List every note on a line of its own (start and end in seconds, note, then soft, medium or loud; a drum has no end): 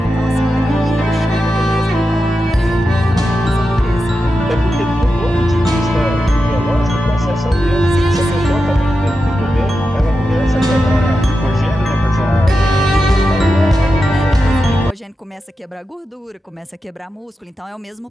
0.04 2.50 A1 medium
0.04 1.60 A2 medium
0.04 0.71 C4 medium
0.04 2.52 E4 medium
0.04 2.52 C5 medium
0.04 2.52 G5 medium
0.04 2.52 A5 medium
0.35 1.59 E3 medium
0.67 1.28 G3 soft
0.67 1.02 D4 medium
0.98 1.90 C4 medium
0.98 1.30 E4 medium
1.30 2.54 G3 soft
1.30 1.95 G4 medium
1.60 2.22 E3 soft
1.92 2.54 C4 soft
1.92 2.58 E4 medium
2.23 2.54 E3 medium
2.53 4.99 A#1 medium
2.53 4.10 A#2 medium
2.53 9.96 F3 medium
2.53 2.86 F4 medium
2.53 9.96 D5 medium
2.53 7.48 A5 medium
2.53 5.01 A#5 medium
2.53 3.16 A6 medium
2.53 kick medium
2.53 floor tom medium
2.85 4.09 D3 soft
2.85 3.16 G4 medium
2.85 mid tom medium
3.01 floor tom medium
3.16 3.77 A3 soft
3.16 3.82 G4 medium
3.16 snare medium
3.47 4.40 D4 soft
3.47 4.08 F6 medium
3.47 floor tom medium
3.78 5.34 A3 medium
3.78 4.29 F4 medium
3.78 kick medium
3.78 floor tom medium
4.09 4.71 D3 medium
4.09 4.72 F6 medium
4.25 4.75 E4 medium
4.25 floor tom medium
4.40 5.96 D4 medium
4.56 floor tom medium
4.72 5.33 D3 soft
4.72 5.06 D4 medium
4.72 5.34 D6 medium
5.03 7.48 A#1 medium
5.03 6.59 A#2 medium
5.03 5.65 F4 medium
5.03 7.49 C6 medium
5.03 kick medium
5.03 floor tom medium
5.34 6.57 D3 medium
5.34 mid tom medium
5.49 floor tom medium
5.65 6.26 A3 soft
5.65 6.31 E4 medium
5.65 6.28 E6 medium
5.65 snare medium
5.96 6.89 D4 soft
5.96 floor tom medium
6.28 7.52 A3 medium
6.28 7.22 D4 medium
6.28 6.88 D6 medium
6.28 kick medium
6.28 floor tom medium
6.58 7.20 D3 soft
6.74 floor tom medium
6.90 7.52 D4 medium
6.90 7.52 D6 medium
7.05 floor tom medium
7.21 7.52 D3 medium
7.51 9.96 G1 medium
7.51 9.07 G2 medium
7.51 8.47 F4 loud
7.51 12.44 G5 medium
7.51 9.97 A#5 medium
7.51 8.14 G6 medium
7.51 kick medium
7.51 floor tom medium
7.83 9.06 F3 soft
7.83 mid tom medium
7.98 floor tom medium
8.14 8.75 A#3 medium
8.14 snare medium
8.45 9.37 D4 medium
8.45 9.08 D4 medium
8.45 9.06 F6 medium
8.45 floor tom medium
8.76 10.00 A#3 medium
8.76 kick medium
8.76 floor tom medium
9.07 9.68 F3 soft
9.07 9.38 C4 medium
9.07 9.69 F6 medium
9.22 floor tom medium
9.38 10.03 A#3 medium
9.38 10.00 D4 medium
9.53 floor tom medium
9.69 10.00 F3 medium
9.69 10.31 D6 medium
9.99 12.44 A1 medium
9.99 11.55 A2 medium
9.99 11.87 C4 medium
9.99 12.46 E4 medium
9.99 12.46 C5 medium
9.99 12.46 A5 medium
9.99 kick medium
9.99 floor tom medium
10.31 11.53 E3 soft
10.46 floor tom medium
10.61 11.23 G3 medium
10.61 11.24 E6 medium
10.61 snare medium
10.77 mid tom medium
10.92 11.84 C4 medium
10.92 floor tom medium
11.23 12.48 G3 soft
11.23 11.85 D6 medium
11.23 kick medium
11.23 floor tom medium
11.55 12.16 E3 medium
11.70 floor tom medium
11.85 12.48 C4 medium
11.85 12.48 D6 medium
12.01 floor tom medium
12.17 12.48 E3 medium
12.32 mid tom medium
12.48 13.06 G1 medium
12.48 14.03 G2 medium
12.48 14.90 F3 medium
12.48 13.42 G4 loud
12.48 14.90 D5 medium
12.48 14.90 G5 medium
12.48 14.90 A#5 medium
12.48 13.10 A#6 medium
12.48 kick loud
12.48 snare soft
12.48 floor tom medium
12.48 crash loud
12.79 14.33 D3 medium
12.94 floor tom medium
13.09 13.67 G2 medium
13.09 14.64 F3 medium
13.09 kick medium
13.09 snare soft
13.40 14.33 D4 medium
13.40 14.05 E4 medium
13.40 14.01 F6 medium
13.40 floor tom medium
13.40 mid tom medium
13.71 14.29 G1 medium
13.71 14.90 A#3 medium
13.71 kick loud
13.71 snare medium
13.87 floor tom medium
14.02 14.34 D4 medium
14.02 14.90 G4 medium
14.02 14.64 F6 medium
14.33 14.48 G1 medium
14.33 14.67 C4 medium
14.33 14.90 D4 medium
14.33 kick loud
14.33 snare medium
14.33 floor tom medium
14.33 mid tom medium
14.64 14.90 G1 medium
14.64 14.90 F3 medium
14.64 14.90 A#3 medium
14.64 14.90 D6 medium